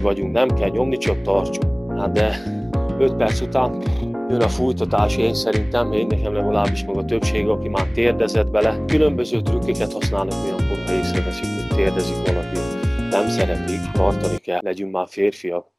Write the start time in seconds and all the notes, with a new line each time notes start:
Already playing: G#3 C4 D#4 F4 C5
0.22 D#2
0.49 A#1 A#3 C#4 F4 G#4 C#5, kick
0.65 high conga
1.06 A#1, kick, clap
1.33 A#3 C#4 F4 G#4 C#5
1.49 high conga
1.62 A#1, kick, low conga
1.89 A#3 C#4 F4 G#4 F5
2.05 F2
2.18 kick, clap, high conga
2.46 G#2
2.62 A#1
2.73 A#3 C#4 F4 G#4 C#5, kick
2.89 A#1, high conga
3.30 A#1, kick, clap
3.58 A#3 C#4 F4 G#4 C#5
3.74 high conga
3.86 kick
4.02 A#2
4.14 A#3 C#4 F4 G#4 F5
4.30 A#2
4.41 kick, clap, high conga
4.58 F2
4.86 G#1
4.97 G#1 G#3 C4 D#4 G4 C5, kick
5.14 high conga
5.54 G#1, kick, clap
5.82 G#3 C4 D#4 G4 C5
5.98 high conga
6.10 G#1, kick, low conga
6.37 G#3 C4 D#4 G4 F5
6.54 D#2
6.66 kick, clap, high conga
6.95 D#2
7.10 G#1
7.21 G#3 C4 D#4 F4 C5, kick
7.38 F1, high conga
7.78 F1, kick, clap
8.06 G#3 C4 D#4 F4 C5
8.22 high conga
8.35 kick
8.61 F1 G#3 C4 D#4 F4 C5, clap
8.90 kick, clap, high tom, high conga
9.06 F2, high tom
9.34 mid tom
9.46 A#1 A#3 C#4 F4 G#4 C#5, kick, closed hi-hat, cabasa
9.62 closed hi-hat, high conga, cabasa
9.75 open hi-hat, cabasa
9.90 closed hi-hat, cabasa
10.03 A#1, kick, clap, closed hi-hat, cabasa
10.18 closed hi-hat
10.30 A#3 C#4 F4 G#4 C#5, open hi-hat, cabasa
10.47 closed hi-hat, high conga, cabasa
10.59 A#1 A#4, kick, closed hi-hat, low conga, cabasa
10.75 closed hi-hat
10.86 A#3 C#4 F4 G#4 F5, open hi-hat, cabasa
11.02 F2, closed hi-hat, cabasa
11.15 A#4, kick, clap, closed hi-hat, high conga, cabasa
11.31 closed hi-hat, cabasa
11.43 G#2, open hi-hat, cabasa
11.58 A#1, closed hi-hat, cabasa
11.70 A#3 C#4 F4 G#4 C#5, kick, closed hi-hat, cabasa
11.86 A#1, closed hi-hat, high conga, cabasa
11.99 open hi-hat, cabasa
12.15 closed hi-hat, cabasa
12.27 A#1 F4, kick, clap, closed hi-hat, cabasa
12.43 closed hi-hat
12.55 A#3 C#4 F4 G#4 C#5, open hi-hat, cabasa
12.71 closed hi-hat, high conga, cabasa
12.83 kick, closed hi-hat, cabasa
12.99 A#2, closed hi-hat
13.11 A#3 C#4 F4 G#4 F5, open hi-hat, cabasa
13.27 A#2, closed hi-hat, cabasa
13.38 G4, kick, clap, closed hi-hat, high conga, cabasa
13.55 F2, closed hi-hat, cabasa
13.68 F4, open hi-hat, cabasa
13.83 G#1, closed hi-hat, cabasa
13.94 G#1 G#3 C4 D#4 G4 C5, kick, closed hi-hat, cabasa
14.10 closed hi-hat, high conga, cabasa
14.24 open hi-hat, cabasa